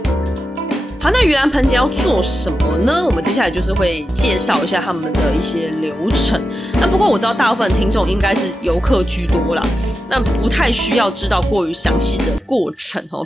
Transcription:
0.04 analog synth bass D2, grand piano G3 C4 D4 E4 A#4, clean electric guitar C4, kick, closed hi-hat
0.26 closed hi-hat
0.36 muted clean electric guitar stroke, closed hi-hat
0.57 clean electric guitar E4, closed hi-hat
0.69 clean electric guitar D4, finger snap, snare
0.88 analog synth bass A#1, closed hi-hat
1.00 analog synth bass A#1, muted clean electric guitar stroke, closed hi-hat
1.21 clean electric guitar D4, kick, closed hi-hat
1.34 analog synth bass G1, closed hi-hat
1.53 analog synth bass G1, closed hi-hat
1.63 grand piano G3 C4 D4 E4 A#4, clean electric guitar A#3, kick, closed hi-hat
1.86 closed hi-hat
1.96 analog synth bass B1, grand piano A3 C4 D#4 F#4 B4, finger snap, snare
2.16 clean electric guitar A3, closed hi-hat
2.30 muted clean electric guitar stroke, closed hi-hat
2.48 clean electric guitar A3, closed hi-hat
2.60 analog synth bass D2, grand piano G3 B3 D4 E4 A#4, clean electric guitar E4, kick, closed hi-hat
2.70 grand piano B4
2.82 closed hi-hat
2.92 muted clean electric guitar stroke, closed hi-hat
3.10 clean electric guitar G4, kick, closed hi-hat
3.25 clean electric guitar E4, finger snap, snare
3.43 analog synth bass A1, closed hi-hat
3.55 analog synth bass A1, muted clean electric guitar stroke, closed hi-hat
3.76 clean electric guitar E4, kick, closed hi-hat
3.89 analog synth bass B1, closed hi-hat
4.09 analog synth bass B1, closed hi-hat
4.18 grand piano G3 B3 D4 E4 A#4, clean electric guitar C4, kick, closed hi-hat
4.29 grand piano B4
4.41 closed hi-hat
4.54 finger snap, snare
4.71 clean electric guitar B3, closed hi-hat
4.84 muted clean electric guitar stroke, open hi-hat
5.03 clean electric guitar B3, closed hi-hat
5.13 analog synth bass A1, grand piano G3 A#3 C#4 E4 G4, kick, crash
5.18 snare
5.24 grand piano A4
6.10 analog synth bass A1, grand piano G3 A#3 C#4 E4 A4, kick, snare
6.74 analog synth bass A1, grand piano G3 A#3 C#4 E4 A4, kick, snare, crash
7.41 snare
7.60 snare
7.70 analog synth bass A1, grand piano G3 A#3 C#4 E4 A4, clean electric guitar A3, kick, closed hi-hat
7.91 closed hi-hat
8.01 muted clean electric guitar stroke, closed hi-hat
8.20 analog synth bass A#1, clean electric guitar E4, kick, closed hi-hat
8.36 clean electric guitar C#4, finger snap, snare
8.53 closed hi-hat
8.65 analog synth bass A#1, muted clean electric guitar stroke, snare, closed hi-hat
8.87 clean electric guitar C#4, kick, closed hi-hat
8.99 closed hi-hat
9.19 closed hi-hat
9.29 grand piano G3 A#3 C#4 E4 A#4, clean electric guitar C4, kick, closed hi-hat
9.50 closed hi-hat
9.63 analog synth bass A1, finger snap, snare
9.81 clean electric guitar A3, closed hi-hat
9.95 muted clean electric guitar stroke, closed hi-hat
10.13 analog synth bass G#1, clean electric guitar A3, closed hi-hat
10.25 analog synth bass A1, grand piano G3 A#3 C#4 E4 A4, clean electric guitar A3, kick, closed hi-hat
10.47 closed hi-hat
10.57 muted clean electric guitar stroke, closed hi-hat
10.78 analog synth bass A#1, clean electric guitar E4, closed hi-hat
10.91 clean electric guitar C#4, finger snap, snare
11.09 closed hi-hat
11.21 analog synth bass A#1, muted clean electric guitar stroke, closed hi-hat
11.43 clean electric guitar C#4, kick, closed hi-hat
11.55 closed hi-hat
11.75 closed hi-hat
11.85 analog synth bass A1, grand piano G3 A#3 C#4 E4 A#4, clean electric guitar C4, kick, closed hi-hat
12.07 closed hi-hat
12.18 analog synth bass G1, finger snap, snare

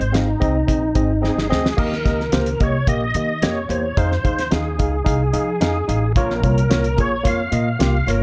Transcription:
Already playing: tine electric piano G#2, tonewheel organ C5
0.00 upright bass G#1, closed hi-hat
0.12 tine electric piano C4 G#4 F5, tonewheel organ D#4, snare, closed hi-hat
0.40 upright bass C2, tine electric piano C4 G#4 D#5, kick, closed hi-hat
0.67 upright bass A#1, tine electric piano C4 G#4 D#5, kick, closed hi-hat
0.95 upright bass G#1, tine electric piano C4 G#4 D#5, kick, closed hi-hat
1.22 tine electric piano C4 G#4 D#5, tonewheel organ G#4, snare
1.37 upright bass G1, snare
1.50 upright bass D2, tine electric piano C4 G#4 D#5, snare
1.66 snare
1.77 upright bass D#2, tine electric piano D#3 A#3 G4 D#5, tonewheel organ A#4, kick, crash
1.93 snare
2.04 upright bass C#2, tine electric piano A#3 G4 D#5, kick, snare, closed hi-hat
2.21 snare
2.32 upright bass C#2, tine electric piano A#3 G4 C5, snare, closed hi-hat
2.46 closed hi-hat
2.60 upright bass C2, tine electric piano A#3 G4 D#5, tonewheel organ C#5, kick, closed hi-hat
2.87 upright bass A#1, tine electric piano A#3 G4 D#5, tonewheel organ D#5, kick, closed hi-hat
3.14 upright bass D#3, tine electric piano A#3 G4 D#5, closed hi-hat
3.42 upright bass F2, tine electric piano A#3 G4 D#5, tonewheel organ C#5, snare, closed hi-hat
3.69 upright bass E2, tine electric piano A#3 G4 C5, tonewheel organ C#5, closed hi-hat
3.97 upright bass F2, tine electric piano D#4 G#4 F5, tonewheel organ C5, kick, closed hi-hat
4.12 snare
4.24 upright bass D#2, tine electric piano D#4 G#4 F5, kick, closed hi-hat
4.39 snare, closed hi-hat
4.51 upright bass D#2, tine electric piano D#4 G#4 F5, tonewheel organ G#4, snare, closed hi-hat
4.79 upright bass C#2, tine electric piano D#4 G#4 F5, kick, closed hi-hat
5.05 upright bass C2, tine electric piano D#4 G#4 F5, kick, closed hi-hat
5.33 upright bass F3, tine electric piano D#4 G#4 F5, closed hi-hat
5.61 upright bass F2, tine electric piano D#4 G#4 F5, tonewheel organ G#4, snare, closed hi-hat
5.88 upright bass A1, tine electric piano D#4 G#4 F5, closed hi-hat
6.16 upright bass A#1, tine electric piano A#2 A#3 F4 C#5, tonewheel organ A#4, kick, closed hi-hat
6.30 snare
6.43 upright bass C2, tine electric piano A#3 F4 C#5, kick, closed hi-hat
6.58 closed hi-hat
6.69 upright bass C2, tine electric piano A#3 F4 C#5, snare, closed hi-hat
6.84 closed hi-hat
6.97 upright bass A#1, tine electric piano A#3 F4 G#4, tonewheel organ C#5, kick, closed hi-hat
7.24 upright bass F2, tine electric piano A#3 F4 C#5, tonewheel organ F5, kick, closed hi-hat
7.52 upright bass A#2, tine electric piano A#3 F4 D#5, closed hi-hat
7.79 upright bass C2, tine electric piano A#3 F4 G4, snare, closed hi-hat
8.07 upright bass G1, tine electric piano A#3 F4 C#5, tonewheel organ A#4, closed hi-hat

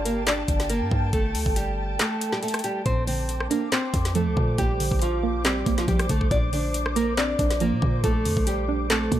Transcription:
Already playing: 808-style bass G1, ambient pad G5 A5
0.05 nylon-string guitar A#3 A#4, closed hi-hat
0.27 nylon-string guitar D4 D5, snare, clap, closed hi-hat
0.48 808-style bass G1, kick, closed hi-hat
0.60 snare, closed hi-hat
0.70 nylon-string guitar A#3 A#4, closed hi-hat
0.81 808-style bass G2
0.91 808-style bass G2, kick
1.13 808-style bass G1, nylon-string guitar A3 A4, kick, closed hi-hat
1.35 808-style bass D2, open hi-hat
1.46 808-style bass G1, kick
1.56 nylon-string guitar G3 G4, closed hi-hat
1.99 nylon-string guitar A3 A4, snare, clap, closed hi-hat
2.21 closed hi-hat
2.32 nylon-string guitar G3 G4, snare
2.43 nylon-string guitar A3 A4, closed hi-hat
2.48 closed hi-hat
2.54 cross-stick, closed hi-hat
2.59 closed hi-hat
2.64 nylon-string guitar G3 G4, closed hi-hat
2.86 808-style bass A#1, synth pluck A#2, nylon-string guitar C4 C5, ambient pad C5 D6, kick, closed hi-hat
3.07 synth pluck D3, nylon-string guitar C4 C5, open hi-hat
3.29 closed hi-hat
3.40 cross-stick
3.50 nylon-string guitar A#3 A#4, synth pluck D4, closed hi-hat
3.72 synth pluck C4, nylon-string guitar C4 C5, snare, clap, closed hi-hat
3.94 808-style bass F2, kick, closed hi-hat
4.05 snare, closed hi-hat
4.15 synth pluck F3, nylon-string guitar A3 A4, closed hi-hat
4.27 808-style bass D2
4.37 808-style bass A#2, synth pluck D3, kick
4.58 808-style bass A#1, synth pluck A#2, nylon-string guitar G3 G4, kick, closed hi-hat
4.80 synth pluck D3, open hi-hat
4.91 808-style bass A#1, kick
5.02 nylon-string guitar F3 F4, closed hi-hat
5.23 synth pluck A#3
5.45 nylon-string guitar G3 G4, synth pluck C4, snare, clap, closed hi-hat
5.66 808-style bass A#1, synth pluck A#3, kick, closed hi-hat
5.78 nylon-string guitar F3 F4, snare, closed hi-hat
5.88 808-style bass A#1, synth pluck F3, nylon-string guitar G3 G4, kick, closed hi-hat
5.99 cross-stick, closed hi-hat
6.09 808-style bass A#1, synth pluck D3, nylon-string guitar A3 A4, kick, closed hi-hat
6.21 kick
6.31 808-style bass A#1, synth pluck A#2, nylon-string guitar D4 D5, kick, closed hi-hat
6.53 synth pluck D3, nylon-string guitar D4 D5, open hi-hat
6.74 closed hi-hat
6.86 cross-stick
6.96 synth pluck A#3, nylon-string guitar A#3 A#4, closed hi-hat
7.17 synth pluck C4, nylon-string guitar D4 D5, snare, clap, closed hi-hat
7.39 808-style bass A#1, synth pluck D4, kick, closed hi-hat
7.51 snare, closed hi-hat
7.60 synth pluck F3, nylon-string guitar A#3 A#4, closed hi-hat
7.72 808-style bass A#2
7.82 808-style bass A#2, synth pluck D3, kick
8.04 808-style bass A#1, synth pluck A#2, nylon-string guitar A3 A4, kick, closed hi-hat
8.25 808-style bass F2, synth pluck D3, open hi-hat
8.37 808-style bass A#1, kick
8.47 nylon-string guitar G3 G4, closed hi-hat
8.68 synth pluck D4
8.90 nylon-string guitar A3 A4, synth pluck C4, snare, clap, closed hi-hat
9.12 808-style bass A#2, synth pluck A#3, kick, closed hi-hat

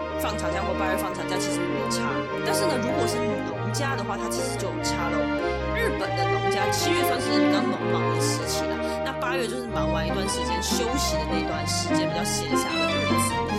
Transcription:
Already playing: double bass section D#2, cello section D#4, violin section D#5
0.11 viola section G4 D#5, violin section A#4
0.32 viola section D#4 A#4, violin section C5
0.52 cello section F4, viola section G4 D#5, violin section F5
0.72 viola section D#4 A#4, cello section D#4, violin section D#5
0.92 viola section G4 D#5
1.12 double bass section F1, cello section D4, viola section F4 A#4, violin section A#4 D5
1.33 viola section G#4 D5, violin section G#4
1.50 viola section F4 A#4, violin section C5
1.70 cello section A#3, viola section G#4 D5, violin section A#4
1.89 viola section F4 A#4
2.09 cello section D4, viola section G#4 D5, violin section D5
2.29 double bass section G1, cello section D#4, viola section G4 A#4, violin section A#4 D#5
2.48 viola section G4 A#4, violin section C5
2.69 viola section G4 A#4, violin section A#4
2.89 double bass section G#1, viola section D#4 C5, cello section F4, violin section G#4 F5
3.11 cello section D#4, viola section G#4 D#5, violin section D#5
3.32 cello section C4, viola section D#4 C5, violin section C5
3.52 double bass section A#1, cello section A#3, violin section G4 A#4, viola section A#4 D#5
3.74 viola section G4 G5
3.95 viola section A#4 D#5
4.17 viola section F4 D5, violin section F4
4.37 cello section C4, violin section G#4 C5, viola section A#4 F5
4.58 cello section D#4, viola section F4 D5, violin section G4 D#5
4.79 double bass section D2, cello section D4, viola section A#4 F5, violin section A#4 D5
4.98 viola section A#4 F5, violin section C5
5.18 viola section A#4 F5, violin section A#4
5.39 double bass section C2, cello section F4, viola section G#4 C5, violin section G#4 F5
5.59 cello section D#4, viola section G#4 C5, violin section D#5
5.81 viola section G#4 C5
6.00 double bass section A#1, cello section G4, viola section G4 D5, violin section G4 G5
6.20 viola section G4 D5
6.40 viola section G4 D5
6.59 double bass section G#1, viola section G#4 C5, cello section G#4, violin section G#5
6.79 cello section F4, viola section G#4 C5, violin section F5
7.01 viola section G#4 C5
7.18 double bass section A1, cello section D4, viola section F#4 C5, violin section F#4 D5
7.58 cello section C4, violin section C5
7.78 double bass section A#1, cello section A#3, violin section F4 A#4, viola section G#4 C5
8.20 cello section D4, violin section D5
8.40 double bass section D#2, cello section D#4, violin section G4 D#5, viola section G4 A#4
9.05 viola section D#4
9.27 viola section F4
9.47 viola section G4
9.68 double bass section C2, cello section D#3, violin section D#4 D#5
10.08 cello section G3, viola section C4 D#4, violin section G4 G5
10.28 double bass section D2, cello section B3, violin section B4 B5
10.48 cello section A3, violin section A4 A5
10.68 cello section G3, viola section B3 F4, violin section G4 G5
10.88 double bass section C2, cello section F3, violin section F4 F5
11.09 cello section D#3, violin section D#4 D#5
11.29 cello section G3, viola section C4 D#4, violin section G4 G5
11.49 double bass section G1, cello section F3, violin section F4 F5
11.89 cello section D#3, viola section C4 D#4, violin section D#4 D#5
12.09 double bass section F1, cello section G#3, violin section G#4 G#5
12.49 cello section C4, viola section C4 F4, violin section C5 C6
12.69 double bass section G1, cello section E4, violin section E5 E6
12.89 cello section D4, violin section D5 D6
13.10 viola section A#3 E4, cello section C4, violin section C5 C6
13.29 double bass section F1, cello section A#3, violin section A#4 A#5
13.48 cello section G#3, violin section G#4 G#5

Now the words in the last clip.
放长假或八月放长假，其实你没差。但是呢，如果是农家的话，它其实就有差喽。日本的农家七月算是比较农忙的时期了，那八月就是忙完一段时间休息的那段时间，比较闲暇的日子。